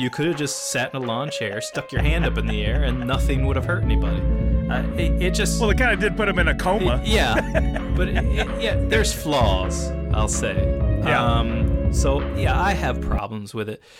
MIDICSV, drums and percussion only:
0, 0, Header, 1, 2, 480
1, 0, Start_track
1, 0, Key_signature, 4, "minor"
1, 0, Tempo, 465116
1, 110, Time_signature, 4, 2, 24, 8
1, 13607, End_track
2, 0, Start_track
2, 0, Title_t, "Drums"
2, 110, Note_on_c, 9, 42, 85
2, 214, Note_off_c, 9, 42, 0
2, 232, Note_on_c, 9, 42, 53
2, 335, Note_off_c, 9, 42, 0
2, 350, Note_on_c, 9, 39, 92
2, 453, Note_off_c, 9, 39, 0
2, 468, Note_on_c, 9, 42, 58
2, 572, Note_off_c, 9, 42, 0
2, 590, Note_on_c, 9, 42, 71
2, 694, Note_off_c, 9, 42, 0
2, 830, Note_on_c, 9, 46, 88
2, 934, Note_off_c, 9, 46, 0
2, 951, Note_on_c, 9, 42, 72
2, 1054, Note_off_c, 9, 42, 0
2, 1070, Note_on_c, 9, 39, 124
2, 1070, Note_on_c, 9, 42, 83
2, 1173, Note_off_c, 9, 42, 0
2, 1174, Note_off_c, 9, 39, 0
2, 1191, Note_on_c, 9, 42, 52
2, 1295, Note_off_c, 9, 42, 0
2, 1313, Note_on_c, 9, 42, 81
2, 1416, Note_off_c, 9, 42, 0
2, 1430, Note_on_c, 9, 42, 58
2, 1533, Note_off_c, 9, 42, 0
2, 1552, Note_on_c, 9, 42, 43
2, 1612, Note_off_c, 9, 42, 0
2, 1612, Note_on_c, 9, 42, 50
2, 1672, Note_off_c, 9, 42, 0
2, 1672, Note_on_c, 9, 42, 66
2, 1732, Note_off_c, 9, 42, 0
2, 1732, Note_on_c, 9, 42, 72
2, 1791, Note_off_c, 9, 42, 0
2, 1791, Note_on_c, 9, 42, 44
2, 1895, Note_off_c, 9, 42, 0
2, 1911, Note_on_c, 9, 42, 71
2, 2014, Note_off_c, 9, 42, 0
2, 2031, Note_on_c, 9, 36, 126
2, 2031, Note_on_c, 9, 42, 84
2, 2134, Note_off_c, 9, 42, 0
2, 2135, Note_off_c, 9, 36, 0
2, 2152, Note_on_c, 9, 42, 52
2, 2256, Note_off_c, 9, 42, 0
2, 2271, Note_on_c, 9, 39, 90
2, 2374, Note_off_c, 9, 39, 0
2, 2389, Note_on_c, 9, 42, 56
2, 2492, Note_off_c, 9, 42, 0
2, 2511, Note_on_c, 9, 42, 44
2, 2614, Note_off_c, 9, 42, 0
2, 2631, Note_on_c, 9, 42, 71
2, 2734, Note_off_c, 9, 42, 0
2, 2751, Note_on_c, 9, 36, 96
2, 2751, Note_on_c, 9, 42, 88
2, 2855, Note_off_c, 9, 36, 0
2, 2855, Note_off_c, 9, 42, 0
2, 2871, Note_on_c, 9, 42, 70
2, 2974, Note_off_c, 9, 42, 0
2, 2991, Note_on_c, 9, 39, 123
2, 2991, Note_on_c, 9, 42, 85
2, 3094, Note_off_c, 9, 39, 0
2, 3094, Note_off_c, 9, 42, 0
2, 3113, Note_on_c, 9, 42, 52
2, 3216, Note_off_c, 9, 42, 0
2, 3232, Note_on_c, 9, 36, 98
2, 3233, Note_on_c, 9, 42, 81
2, 3335, Note_off_c, 9, 36, 0
2, 3336, Note_off_c, 9, 42, 0
2, 3352, Note_on_c, 9, 42, 60
2, 3455, Note_off_c, 9, 42, 0
2, 3470, Note_on_c, 9, 42, 69
2, 3471, Note_on_c, 9, 36, 93
2, 3574, Note_off_c, 9, 42, 0
2, 3575, Note_off_c, 9, 36, 0
2, 3593, Note_on_c, 9, 42, 81
2, 3696, Note_off_c, 9, 42, 0
2, 3711, Note_on_c, 9, 42, 70
2, 3814, Note_off_c, 9, 42, 0
2, 3952, Note_on_c, 9, 36, 122
2, 3952, Note_on_c, 9, 42, 81
2, 4055, Note_off_c, 9, 36, 0
2, 4055, Note_off_c, 9, 42, 0
2, 4073, Note_on_c, 9, 42, 53
2, 4176, Note_off_c, 9, 42, 0
2, 4192, Note_on_c, 9, 39, 90
2, 4295, Note_off_c, 9, 39, 0
2, 4310, Note_on_c, 9, 36, 100
2, 4310, Note_on_c, 9, 42, 55
2, 4413, Note_off_c, 9, 36, 0
2, 4413, Note_off_c, 9, 42, 0
2, 4432, Note_on_c, 9, 42, 44
2, 4535, Note_off_c, 9, 42, 0
2, 4551, Note_on_c, 9, 36, 99
2, 4551, Note_on_c, 9, 42, 75
2, 4654, Note_off_c, 9, 36, 0
2, 4655, Note_off_c, 9, 42, 0
2, 4671, Note_on_c, 9, 36, 94
2, 4672, Note_on_c, 9, 46, 88
2, 4775, Note_off_c, 9, 36, 0
2, 4775, Note_off_c, 9, 46, 0
2, 4792, Note_on_c, 9, 42, 72
2, 4895, Note_off_c, 9, 42, 0
2, 4911, Note_on_c, 9, 39, 124
2, 4911, Note_on_c, 9, 42, 86
2, 5014, Note_off_c, 9, 39, 0
2, 5014, Note_off_c, 9, 42, 0
2, 5032, Note_on_c, 9, 42, 52
2, 5135, Note_off_c, 9, 42, 0
2, 5151, Note_on_c, 9, 36, 103
2, 5152, Note_on_c, 9, 42, 80
2, 5254, Note_off_c, 9, 36, 0
2, 5256, Note_off_c, 9, 42, 0
2, 5271, Note_on_c, 9, 42, 59
2, 5374, Note_off_c, 9, 42, 0
2, 5389, Note_on_c, 9, 42, 68
2, 5492, Note_off_c, 9, 42, 0
2, 5511, Note_on_c, 9, 42, 78
2, 5615, Note_off_c, 9, 42, 0
2, 5630, Note_on_c, 9, 42, 69
2, 5733, Note_off_c, 9, 42, 0
2, 5871, Note_on_c, 9, 36, 125
2, 5871, Note_on_c, 9, 42, 81
2, 5974, Note_off_c, 9, 36, 0
2, 5974, Note_off_c, 9, 42, 0
2, 5992, Note_on_c, 9, 42, 52
2, 6095, Note_off_c, 9, 42, 0
2, 6111, Note_on_c, 9, 39, 90
2, 6214, Note_off_c, 9, 39, 0
2, 6229, Note_on_c, 9, 42, 55
2, 6332, Note_off_c, 9, 42, 0
2, 6351, Note_on_c, 9, 42, 44
2, 6454, Note_off_c, 9, 42, 0
2, 6471, Note_on_c, 9, 42, 72
2, 6574, Note_off_c, 9, 42, 0
2, 6591, Note_on_c, 9, 36, 97
2, 6591, Note_on_c, 9, 42, 88
2, 6694, Note_off_c, 9, 36, 0
2, 6694, Note_off_c, 9, 42, 0
2, 6711, Note_on_c, 9, 42, 71
2, 6814, Note_off_c, 9, 42, 0
2, 6830, Note_on_c, 9, 39, 126
2, 6830, Note_on_c, 9, 42, 84
2, 6933, Note_off_c, 9, 39, 0
2, 6933, Note_off_c, 9, 42, 0
2, 6952, Note_on_c, 9, 42, 53
2, 7055, Note_off_c, 9, 42, 0
2, 7071, Note_on_c, 9, 36, 100
2, 7072, Note_on_c, 9, 42, 86
2, 7174, Note_off_c, 9, 36, 0
2, 7175, Note_off_c, 9, 42, 0
2, 7190, Note_on_c, 9, 42, 58
2, 7294, Note_off_c, 9, 42, 0
2, 7309, Note_on_c, 9, 42, 69
2, 7311, Note_on_c, 9, 36, 94
2, 7412, Note_off_c, 9, 42, 0
2, 7414, Note_off_c, 9, 36, 0
2, 7432, Note_on_c, 9, 42, 79
2, 7535, Note_off_c, 9, 42, 0
2, 7550, Note_on_c, 9, 42, 70
2, 7653, Note_off_c, 9, 42, 0
2, 7791, Note_on_c, 9, 36, 125
2, 7791, Note_on_c, 9, 42, 82
2, 7894, Note_off_c, 9, 42, 0
2, 7895, Note_off_c, 9, 36, 0
2, 7913, Note_on_c, 9, 42, 52
2, 8016, Note_off_c, 9, 42, 0
2, 8031, Note_on_c, 9, 39, 93
2, 8135, Note_off_c, 9, 39, 0
2, 8150, Note_on_c, 9, 36, 102
2, 8150, Note_on_c, 9, 42, 57
2, 8253, Note_off_c, 9, 42, 0
2, 8254, Note_off_c, 9, 36, 0
2, 8272, Note_on_c, 9, 42, 70
2, 8375, Note_off_c, 9, 42, 0
2, 8392, Note_on_c, 9, 36, 98
2, 8495, Note_off_c, 9, 36, 0
2, 8512, Note_on_c, 9, 36, 95
2, 8512, Note_on_c, 9, 46, 85
2, 8615, Note_off_c, 9, 36, 0
2, 8615, Note_off_c, 9, 46, 0
2, 8632, Note_on_c, 9, 42, 71
2, 8735, Note_off_c, 9, 42, 0
2, 8751, Note_on_c, 9, 39, 119
2, 8751, Note_on_c, 9, 42, 86
2, 8854, Note_off_c, 9, 39, 0
2, 8854, Note_off_c, 9, 42, 0
2, 8872, Note_on_c, 9, 42, 51
2, 8976, Note_off_c, 9, 42, 0
2, 8992, Note_on_c, 9, 36, 104
2, 8993, Note_on_c, 9, 42, 84
2, 9095, Note_off_c, 9, 36, 0
2, 9097, Note_off_c, 9, 42, 0
2, 9111, Note_on_c, 9, 42, 58
2, 9214, Note_off_c, 9, 42, 0
2, 9231, Note_on_c, 9, 36, 105
2, 9232, Note_on_c, 9, 38, 90
2, 9335, Note_off_c, 9, 36, 0
2, 9335, Note_off_c, 9, 38, 0
2, 9711, Note_on_c, 9, 36, 122
2, 9712, Note_on_c, 9, 42, 87
2, 9815, Note_off_c, 9, 36, 0
2, 9815, Note_off_c, 9, 42, 0
2, 9833, Note_on_c, 9, 42, 54
2, 9936, Note_off_c, 9, 42, 0
2, 9952, Note_on_c, 9, 39, 93
2, 10055, Note_off_c, 9, 39, 0
2, 10070, Note_on_c, 9, 42, 59
2, 10173, Note_off_c, 9, 42, 0
2, 10192, Note_on_c, 9, 42, 44
2, 10295, Note_off_c, 9, 42, 0
2, 10312, Note_on_c, 9, 42, 77
2, 10415, Note_off_c, 9, 42, 0
2, 10431, Note_on_c, 9, 36, 97
2, 10432, Note_on_c, 9, 42, 85
2, 10535, Note_off_c, 9, 36, 0
2, 10535, Note_off_c, 9, 42, 0
2, 10552, Note_on_c, 9, 42, 75
2, 10655, Note_off_c, 9, 42, 0
2, 10671, Note_on_c, 9, 39, 120
2, 10671, Note_on_c, 9, 42, 88
2, 10774, Note_off_c, 9, 39, 0
2, 10774, Note_off_c, 9, 42, 0
2, 10792, Note_on_c, 9, 42, 54
2, 10896, Note_off_c, 9, 42, 0
2, 10911, Note_on_c, 9, 36, 106
2, 10913, Note_on_c, 9, 42, 86
2, 11015, Note_off_c, 9, 36, 0
2, 11016, Note_off_c, 9, 42, 0
2, 11031, Note_on_c, 9, 42, 60
2, 11135, Note_off_c, 9, 42, 0
2, 11150, Note_on_c, 9, 42, 70
2, 11151, Note_on_c, 9, 36, 98
2, 11253, Note_off_c, 9, 42, 0
2, 11254, Note_off_c, 9, 36, 0
2, 11272, Note_on_c, 9, 42, 81
2, 11375, Note_off_c, 9, 42, 0
2, 11390, Note_on_c, 9, 42, 70
2, 11493, Note_off_c, 9, 42, 0
2, 11631, Note_on_c, 9, 36, 125
2, 11631, Note_on_c, 9, 42, 85
2, 11734, Note_off_c, 9, 36, 0
2, 11734, Note_off_c, 9, 42, 0
2, 11752, Note_on_c, 9, 42, 52
2, 11855, Note_off_c, 9, 42, 0
2, 11871, Note_on_c, 9, 39, 96
2, 11974, Note_off_c, 9, 39, 0
2, 11989, Note_on_c, 9, 42, 60
2, 11990, Note_on_c, 9, 36, 101
2, 12092, Note_off_c, 9, 42, 0
2, 12093, Note_off_c, 9, 36, 0
2, 12111, Note_on_c, 9, 42, 46
2, 12214, Note_off_c, 9, 42, 0
2, 12231, Note_on_c, 9, 36, 99
2, 12231, Note_on_c, 9, 42, 76
2, 12334, Note_off_c, 9, 36, 0
2, 12335, Note_off_c, 9, 42, 0
2, 12352, Note_on_c, 9, 36, 98
2, 12352, Note_on_c, 9, 46, 85
2, 12455, Note_off_c, 9, 36, 0
2, 12455, Note_off_c, 9, 46, 0
2, 12472, Note_on_c, 9, 42, 73
2, 12575, Note_off_c, 9, 42, 0
2, 12591, Note_on_c, 9, 39, 124
2, 12591, Note_on_c, 9, 42, 88
2, 12694, Note_off_c, 9, 39, 0
2, 12694, Note_off_c, 9, 42, 0
2, 12712, Note_on_c, 9, 42, 54
2, 12815, Note_off_c, 9, 42, 0
2, 12831, Note_on_c, 9, 36, 103
2, 12832, Note_on_c, 9, 42, 85
2, 12934, Note_off_c, 9, 36, 0
2, 12936, Note_off_c, 9, 42, 0
2, 12951, Note_on_c, 9, 42, 57
2, 13054, Note_off_c, 9, 42, 0
2, 13070, Note_on_c, 9, 42, 71
2, 13173, Note_off_c, 9, 42, 0
2, 13191, Note_on_c, 9, 42, 78
2, 13294, Note_off_c, 9, 42, 0
2, 13310, Note_on_c, 9, 42, 70
2, 13413, Note_off_c, 9, 42, 0
2, 13550, Note_on_c, 9, 42, 88
2, 13551, Note_on_c, 9, 36, 125
2, 13607, Note_off_c, 9, 36, 0
2, 13607, Note_off_c, 9, 42, 0
2, 13607, End_track
0, 0, End_of_file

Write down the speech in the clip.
You could have just sat in a lawn chair, stuck your hand up in the air, and nothing would have hurt anybody. Uh, it, it, just well, it kind of did put him in a coma. It, yeah, but it, yeah, there's flaws. I'll say. Yeah. Um, so yeah, I have problems with it.